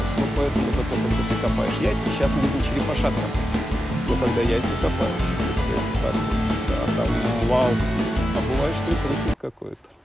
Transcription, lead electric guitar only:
Already playing: D4 D5
1.13 E4 E5
1.48 C#4 C#5
1.67 C#4 C#5
2.60 D4 D5
2.78 B3 B4
4.09 B4 B5
4.45 A4 A5
4.65 A4 A5
5.57 B4 B5
5.95 A4 A5
6.13 A4 A5
7.08 F#4 F#5
7.42 E4 E5
7.63 F#4 F#5
8.17 E4 E5
8.38 E4 E5
8.56 D4 D5

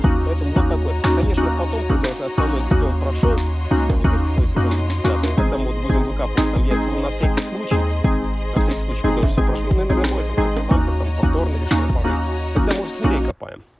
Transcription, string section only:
0.04 F#4 C#5 D#5 A#5
2.71 C6
5.38 G#4 C5
10.71 F#4 C#5 A#5

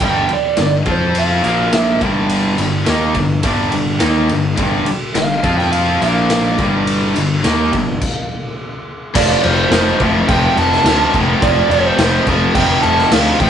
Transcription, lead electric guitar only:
0.04 G5
0.33 D5
0.63 D5
0.91 C5
1.18 F5
1.73 E5
5.18 F5
5.58 G5
5.72 F5
6.03 F5
9.16 D5
9.44 C5
10.29 G5
10.58 A5
11.43 D5
11.72 C5
12.55 G5
12.82 A5
13.13 F5
13.40 G5

